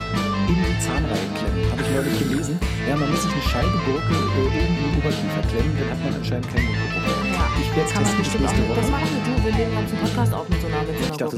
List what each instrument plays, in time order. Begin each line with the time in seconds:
Already playing: tonewheel organ A3 C4 A4
0.00 fingered electric bass A1, overdriven electric guitar A2, lead electric guitar E5
0.14 fingered electric bass G1, overdriven electric guitar G2 G3, lead electric guitar D5, snare, ride
0.34 lead electric guitar C5
0.47 fingered electric bass A1, overdriven electric guitar A2 A3, lead electric guitar A4, kick, ride
0.63 kick, ride
0.97 fingered electric bass D#2, overdriven electric guitar D#3 D#4, kick, ride
1.13 snare, ride
1.47 fingered electric bass A2, overdriven electric guitar A3 A4, kick, ride
1.63 fingered electric bass A1, overdriven electric guitar A2 A3, kick, ride
1.96 fingered electric bass E2, overdriven electric guitar E3 E4, ride
2.11 fingered electric bass A1, overdriven electric guitar A2, snare, ride
2.46 ride
2.61 fingered electric bass A1, overdriven electric guitar A2 A3, tonewheel organ C4 A4, kick, ride
2.96 lead electric guitar E5, ride
3.11 fingered electric bass C2, overdriven electric guitar C3 C4, lead electric guitar D5, snare, ride
3.30 lead electric guitar C5
3.46 fingered electric bass D2, overdriven electric guitar D3 D4, lead electric guitar E5, kick, ride
3.62 fingered electric bass A1, overdriven electric guitar A2 A3, lead electric guitar D5, kick, ride
3.79 lead electric guitar C5
3.94 fingered electric bass A1, overdriven electric guitar A2, lead electric guitar E5, ride
4.10 fingered electric bass G1, overdriven electric guitar G2 G3, lead electric guitar D5, snare, ride
4.28 lead electric guitar C5
4.43 fingered electric bass A1, overdriven electric guitar A2 A3, lead electric guitar A4, kick, ride
4.59 kick, ride
4.93 fingered electric bass D#2, overdriven electric guitar D#3 D#4, kick, ride
5.09 snare, ride
5.43 fingered electric bass A2, overdriven electric guitar A3 A4, kick, ride
5.58 fingered electric bass A1, overdriven electric guitar A2 A3, kick, ride
5.91 fingered electric bass E2, overdriven electric guitar E3 E4, ride
6.07 fingered electric bass A1, overdriven electric guitar A2, snare
6.43 mid tom
6.50 floor tom
6.56 fingered electric bass A1, overdriven electric guitar A2 A3, tonewheel organ A3 C4 A4, lead electric guitar C6, kick, ride
6.74 lead electric guitar A5
6.90 lead electric guitar E5, ride
7.04 fingered electric bass C2, overdriven electric guitar C3 C4, lead electric guitar D5, snare, ride
7.23 lead electric guitar E5
7.38 fingered electric bass D2, overdriven electric guitar D3 D4, lead electric guitar D5, kick, ride
7.53 fingered electric bass A1, overdriven electric guitar A2 A3, lead electric guitar A4, kick, ride
7.72 lead electric guitar G4
7.89 fingered electric bass A1, overdriven electric guitar A2, lead electric guitar A4, ride
8.04 fingered electric bass G1, overdriven electric guitar G2 G3, lead electric guitar G4, snare, ride
8.21 lead electric guitar A4
8.38 fingered electric bass A1, overdriven electric guitar A2 A3, kick, ride
8.54 kick, ride
8.88 fingered electric bass D#2, overdriven electric guitar D#3 D#4, kick, ride
9.03 snare, ride
9.37 fingered electric bass A2, overdriven electric guitar A3 A4, kick, ride
9.53 fingered electric bass A1, overdriven electric guitar A2 A3, kick, ride
9.86 fingered electric bass E2, overdriven electric guitar E3 E4, ride
10.02 fingered electric bass A1, overdriven electric guitar A2, snare, ride
10.37 ride
10.51 fingered electric bass A1, overdriven electric guitar A2 A3, tonewheel organ A3 C4, kick, ride
10.85 ride
11.00 fingered electric bass C2, overdriven electric guitar C3 C4, snare, ride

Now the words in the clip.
In die Zahnreihe klemmen. Habe ich neulich gelesen. Ja, man muss sich eine Scheibe Gurke äh, oben in den Oberkiefer klemmen, dann hat man anscheinend keinen Mundgeruch mehr. Ja. Ich werde es testen bis nächste ne, Woche. Das machen wir du. Wir nehmen den ganzen Podcast auf mit so einer, mit so einer ich dachte, du